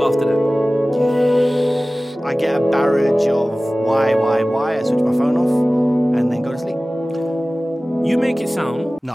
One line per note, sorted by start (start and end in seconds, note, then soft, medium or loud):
0.00 0.91 C#3 medium
0.00 0.88 A3 medium
0.00 0.86 E4 medium
0.00 0.48 B4 loud
0.47 0.88 C#5 medium
0.89 1.99 D3 medium
0.89 1.86 B3 medium
0.89 1.33 F#4 medium
0.89 1.86 B4 loud
1.32 1.73 G#4 medium
1.73 2.18 F#4 medium
2.15 3.44 E3 medium
2.15 3.42 G#3 medium
2.15 3.28 E4 medium
2.15 3.04 C#5 loud
3.02 3.47 D5 medium
3.45 4.51 A2 medium
3.45 4.84 A3 medium
3.45 3.90 E4 medium
3.45 4.80 C#5 loud
3.91 4.36 D4 medium
4.36 4.83 C#4 medium
4.81 6.25 D3 medium
4.81 5.31 B3 medium
4.81 6.28 B3 medium
4.81 6.26 F#4 medium
5.30 5.79 A3 medium
5.78 6.30 B3 medium
6.28 7.76 E3 medium
6.28 7.66 C#4 medium
6.28 7.46 C#4 medium
6.28 8.75 E4 medium
7.78 8.90 E3 medium
7.78 8.88 G#3 soft
7.78 8.30 B3 medium
8.29 8.79 C#4 medium
8.79 8.98 D4 medium